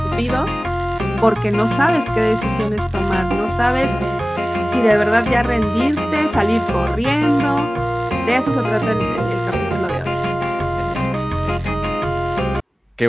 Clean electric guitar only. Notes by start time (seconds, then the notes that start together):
0.12 G#3 C4 F4
0.28 G#3 C4 F4
0.46 G#3 C4 F4
1.00 G#3 C4 G4
1.53 A#3 C#4 F4
1.71 A#3 C#4 F4
1.88 A#3 C#4 F4
2.42 A#3 C#4 G4
2.94 G#3 C4 F4
3.12 G#3 C4 G4
3.31 G#3 C4 G4
3.83 G#3 C4 F4
4.37 G#3 C4 F4
4.54 G#3 C4 F4
4.72 G#3 C4 G#4
5.26 G#3 C4 F4
5.79 G#3 C4 F4
5.97 G#3 C4 F4
6.15 G#3 C4 F4
6.68 G#3 C4 F4
7.21 A#3 C#4 F4
7.39 A#3 C#4 F4
7.57 A#3 C#4 F4
8.11 A#3 C#4 F4
8.64 A#3 C#4 G#4
8.82 A#3 C#4 G4
9.00 A#3 C#4 F4
9.52 A#3 C#4 G4
10.05 G#3 C4 F4
10.24 G#3 C4 F4
10.41 G#3 C4 G4
10.95 G#3 C4 F4
11.48 G#3 C4 G#4
11.65 G#3 C4 G#4
11.83 G#3 C4 F4
12.37 G#3 C4 F4